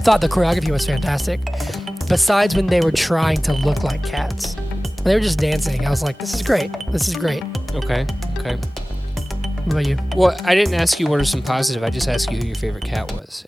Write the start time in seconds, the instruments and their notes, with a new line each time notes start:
0.12 analog synth bass D1, synth arpeggio sound D3, snare, closed hi-hat, claves
0.25 analog synth bass G1, synth arpeggio sound G4
0.52 synth arpeggio sound G3, kick, open hi-hat, claves
0.66 analog synth bass G1, synth arpeggio sound F3, closed hi-hat
0.79 synth arpeggio sound G4, claves
0.88 claves
0.93 synth arpeggio sound G3
0.97 claves
1.06 kick, closed hi-hat
1.20 analog synth bass C2, closed hi-hat, claves
1.47 percussion blips, claves
1.53 percussion blips
1.60 synth arpeggio sound D3, open hi-hat, percussion blips
1.67 percussion blips
1.74 synth arpeggio sound G3, closed hi-hat
1.87 synth arpeggio sound G3, claves
2.01 analog synth bass E2, synth arpeggio sound D3, open hi-hat
2.08 closed hi-hat
2.14 synth arpeggio sound G4, kick, claves
2.28 snare, closed hi-hat
2.41 synth arpeggio sound G3, percussion blips
2.55 analog synth bass G1, synth arpeggio sound E3, claves
2.68 synth arpeggio sound G4, kick
2.82 synth arpeggio sound G3, closed hi-hat, claves
3.22 kick, claves
3.25 kick
3.27 kick
3.29 kick
3.31 kick
3.34 analog synth bass G1, kick, closed hi-hat
3.50 synth arpeggio sound D3, claves
3.52 claves
3.54 claves
3.56 claves
3.59 claves
3.61 synth arpeggio sound G3, percussion blips, claves
3.68 percussion blips
3.72 percussion blips
3.76 synth arpeggio sound G3, kick, closed hi-hat, percussion blips
3.81 percussion blips
3.86 percussion blips
3.90 synth arpeggio sound D3, closed hi-hat, claves
4.04 synth arpeggio sound G4
4.17 analog synth bass A#1, claves
4.31 synth arpeggio sound G3, kick, closed hi-hat
4.44 analog synth bass D1, synth arpeggio sound F3, snare, closed hi-hat
4.57 analog synth bass G1, synth arpeggio sound G4
4.71 synth arpeggio sound G3
4.85 kick, open hi-hat, claves
4.98 analog synth bass G1, closed hi-hat
5.25 claves
5.39 synth arpeggio sound D3, kick, closed hi-hat
5.52 analog synth bass F1, synth arpeggio sound G3, closed hi-hat, claves
5.56 closed hi-hat
5.59 closed hi-hat
5.62 closed hi-hat
5.66 synth arpeggio sound G3, closed hi-hat
5.69 closed hi-hat
5.73 closed hi-hat
5.79 synth arpeggio sound D3
5.86 percussion blips
5.93 synth arpeggio sound G4, kick
6.06 closed hi-hat, claves
6.20 synth arpeggio sound G3
6.33 analog synth bass A1, synth arpeggio sound F3, open hi-hat
6.38 open hi-hat
6.42 open hi-hat
6.47 synth arpeggio sound G4, closed hi-hat, open hi-hat
6.51 open hi-hat
6.56 open hi-hat
6.60 synth arpeggio sound G3, closed hi-hat, claves
6.74 percussion blips
6.81 claves
6.87 analog synth bass C2
7.01 kick, closed hi-hat
7.14 synth arpeggio sound D4, closed hi-hat
7.28 synth arpeggio sound A3, claves
7.41 synth arpeggio sound G3
7.55 synth arpeggio sound C4, kick, closed hi-hat, claves
7.68 analog synth bass G1, synth arpeggio sound D3, closed hi-hat
7.82 synth arpeggio sound G4, claves
7.96 percussion blips
8.09 synth arpeggio sound G3, kick, closed hi-hat, claves
8.22 synth arpeggio sound F3, closed hi-hat
8.36 synth arpeggio sound G4
8.49 analog synth bass A#1, synth arpeggio sound G3, claves
8.63 kick, closed hi-hat
8.76 analog synth bass D1, snare, closed hi-hat, claves
8.90 analog synth bass G1
9.17 synth arpeggio sound D3, kick, open hi-hat, claves
9.22 claves
9.26 claves
9.30 analog synth bass G1, synth arpeggio sound G3, closed hi-hat
9.44 synth arpeggio sound G3, claves
9.58 synth arpeggio sound D3
9.71 synth arpeggio sound G4, kick, closed hi-hat
9.84 analog synth bass C2, closed hi-hat, claves
9.98 synth arpeggio sound G3
10.12 synth arpeggio sound E3, percussion blips, claves
10.25 synth arpeggio sound G4, kick
10.39 synth arpeggio sound G3, closed hi-hat
10.52 claves
10.66 analog synth bass E2, open hi-hat
10.79 kick, closed hi-hat, claves
10.92 snare
11.06 synth arpeggio sound D3, percussion blips
11.19 analog synth bass G1, synth arpeggio sound G3, claves
11.33 synth arpeggio sound G3, kick, closed hi-hat
11.47 synth arpeggio sound D3, closed hi-hat
11.60 synth arpeggio sound G4
11.87 synth arpeggio sound G3, kick, claves
12.01 analog synth bass G1, synth arpeggio sound F3, closed hi-hat
12.14 synth arpeggio sound G4, claves
12.28 synth arpeggio sound G3, percussion blips
12.41 kick, closed hi-hat
12.55 closed hi-hat, claves
12.82 analog synth bass A#1, claves
12.95 synth arpeggio sound D3, kick, closed hi-hat
13.09 analog synth bass D1, synth arpeggio sound G3, snare, closed hi-hat